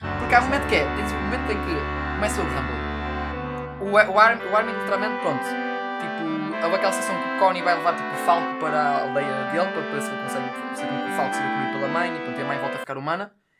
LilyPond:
<<
  \new Staff \with { instrumentName = "Pipe organ" } { \time 4/4 \key g \major \tempo 4 = 56 << { <d, d a''>2.~ <d, d a''>8 r8 | b'4 d''4 c''4 b'8 a'8 | b'8 d''4. g''4 fis''16 e''16 d''16 c''16 | } \\ { fis'2.~ fis'8 r8 | g'2 e'4 fis'4 | g'2 d'8 e'4. | } >> }
  \new Staff \with { instrumentName = "Pipe organ" } { \time 4/4 \key g \major fis16 g16 a16 b16 c'8 d'16 c'16 b8 a16 c'16 b8 a16 g16 | g16 g16 b16 c'16 b8 a16 g16 a16 b16 c'8 d'16 a16 c'8 | b8 a16 g16 a8 b16 c'16 b16 g16 a8 b4 | }
>>